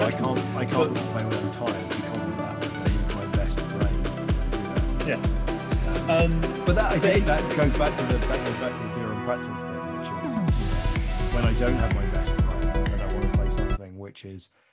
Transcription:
Already playing: A2 E3 F#3 D4 F#4 A4 E5
0.00 D4, snare
0.13 D5
0.24 A2 F#3 D4, open hi-hat
0.36 F#5, snare
0.48 D4
0.60 A4
0.72 D4 F#4, snare, open hi-hat
0.84 D5
0.96 A2 F#3 D4, snare
1.08 A4
1.19 D4, open hi-hat
1.32 D5, snare
1.43 D4
1.56 F#5
1.67 D4 E4, snare, open hi-hat
1.79 F#5
1.91 D4, snare
2.03 D5
2.15 A2 F#3 D4, open hi-hat
2.27 A2 F#3 D4
2.39 D4 D5
2.51 D4
2.62 D4, snare, open hi-hat
2.75 F#5
2.86 C3 G3 C4 E4 G4 D5, kick, snare, closed hi-hat, riser
2.98 C5, closed hi-hat
3.10 E4, snare, open hi-hat
3.22 E5, closed hi-hat
3.34 E4, kick, snare, closed hi-hat
3.46 G5, closed hi-hat
3.58 E4 G4, snare, open hi-hat
3.70 G5, closed hi-hat
3.81 C3 G3 E4, kick, snare, closed hi-hat
3.93 C5, closed hi-hat
4.05 E4, snare, open hi-hat
4.17 E5, closed hi-hat
4.29 E4, kick, snare, closed hi-hat
4.41 G5, closed hi-hat
4.53 E4 G4, snare, open hi-hat
4.65 G5, closed hi-hat
4.77 C3 G3 E4 F#4, kick, snare, closed hi-hat
4.89 C5, closed hi-hat
5.00 E4, snare, open hi-hat
5.13 E5, closed hi-hat
5.24 E4, kick, snare, closed hi-hat
5.36 G5, closed hi-hat
5.48 E4 G4, snare, open hi-hat
5.60 G5, closed hi-hat
5.72 C3 G3 E4, kick, snare, closed hi-hat
5.84 C5, closed hi-hat
5.95 E4, snare, open hi-hat
6.08 E5, closed hi-hat
6.19 E4, kick, snare, closed hi-hat
6.31 G5, closed hi-hat
6.43 E4 G4, snare, open hi-hat
6.55 G5, closed hi-hat
6.67 B2 E3 F#3 B3 D#4 B4, kick, snare, closed hi-hat
6.79 B4, snare, closed hi-hat
6.91 D#4, snare, open hi-hat
7.03 D#5, snare, closed hi-hat
7.15 B2 F#3 D#4, kick, snare, closed hi-hat
7.27 B4, snare, closed hi-hat
7.38 D#4, snare, open hi-hat
7.51 D#5, snare, closed hi-hat
7.62 B2 F#3 D#4, kick, snare, closed hi-hat
7.74 B4, snare, closed hi-hat
7.86 D#4, snare, open hi-hat
7.98 D#5, snare, closed hi-hat
8.10 B2 F#3 D#4, kick, snare, closed hi-hat
8.22 B4, snare, closed hi-hat
8.34 D#4, snare, open hi-hat
8.46 D#5, snare, closed hi-hat
9.53 swell
10.24 high tom
10.36 mid tom
10.48 G2 F#3 E4 E5 F#5, kick, closed hi-hat, downlifter
10.60 E1 G4 G5, closed hi-hat
10.72 E1 E4 E5, open hi-hat
10.84 E1 B4 B5, closed hi-hat
10.96 E4 E5, finger snap, kick, closed hi-hat
11.08 E5 E6, closed hi-hat
11.19 E1 E4 F#4 E5, open hi-hat
11.32 E1 G4 G5, closed hi-hat
11.43 E4 E5, kick, closed hi-hat
11.56 B4 B5
11.67 E1 G2 F#3 E4 E5, open hi-hat
11.79 B1 E5 E6, closed hi-hat
11.91 E4, finger snap, kick, closed hi-hat
12.03 G4 G5
12.15 F#1 E4 E5, open hi-hat
12.27 F#1 B4 B5, closed hi-hat
12.39 F#3 G3 E4 E5, kick, closed hi-hat
12.51 F#1 G4 G5, closed hi-hat
12.62 F#1 E4 E5, open hi-hat
12.74 F#1 B4 B5, closed hi-hat
12.86 E4 E5, finger snap, kick, closed hi-hat
12.98 E5 E6, closed hi-hat
13.10 E1 E4 F#4 E5, open hi-hat
13.22 E1 G4 G5, closed hi-hat
13.34 E4 E5, kick, closed hi-hat
13.46 B4 B5
13.58 E1 G2 G3 E4 E5, open hi-hat
13.70 E1 E5 E6, closed hi-hat

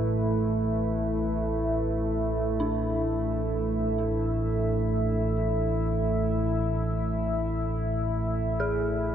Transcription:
Already playing: A1 A2 A3 E4 B4
1.19 E5
2.60 D4
8.56 G#4 G#5

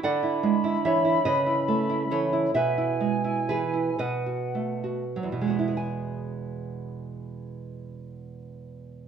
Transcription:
0.03 D3 D5 F#5 B5
0.23 E4
0.43 G#3
0.64 E4
0.85 E3 C#5 E5
1.05 E4
1.25 C#3 B4 D#5
1.46 E4
1.68 A3
1.90 E4
2.11 E3 A4 C#5
2.33 E4
2.54 B2 B4 E5 G#5
2.78 E4
3.00 G#3
3.24 E4
3.49 E3 G#4 B4
3.74 E4
3.99 B2 B4 D#5 F#5
4.26 F#4
4.55 A3
4.84 F#4
5.16 F#3
5.23 E2
5.32 B2
5.41 G#3
5.48 B3 F#4
5.59 E4
5.68 G#4
5.77 G#5

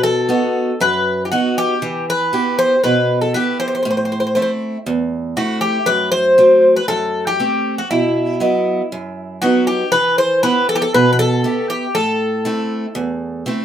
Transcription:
Already playing: B2
0.03 A4
0.29 B3 D#4 F#4
0.80 F#2 B4
1.25 G4
1.32 B3 D#4 F#4
1.58 G4
1.82 E3
2.10 B4
2.33 B3 E4 G4
2.59 C5
2.84 B2 B4
3.21 A4
3.34 B3 E4 G4 B4
3.60 C5
3.68 C5
3.75 C5
3.83 A2 C5
3.90 C5
3.97 C5
4.05 C5
4.12 C5
4.20 C5
4.27 C5
4.35 A3 C4 E4 C5
4.42 C5
4.86 E2
5.37 A3 C4 E4 F#4
5.61 G4
5.86 F#2 B4
6.12 C5
6.38 F#3 A3 C4
6.76 B4
6.88 F#2 A4
7.27 G4
7.40 A3 C4
7.78 F#4
7.91 B2 E4
8.40 F#3 B3 D#5
8.92 F#2
9.42 F#3 B3 D#4 F#4
9.67 G4
9.92 E3 B4
10.18 C5
10.43 B3 E4 G4 B4
10.69 A4
10.76 G4
10.82 A4
10.94 B2 B4
11.13 B4
11.19 A4
11.44 B3 E4 G4
11.70 G4
11.95 A2 A4
12.45 A3 C4 E4
12.95 E2
13.46 A3 C4 E4

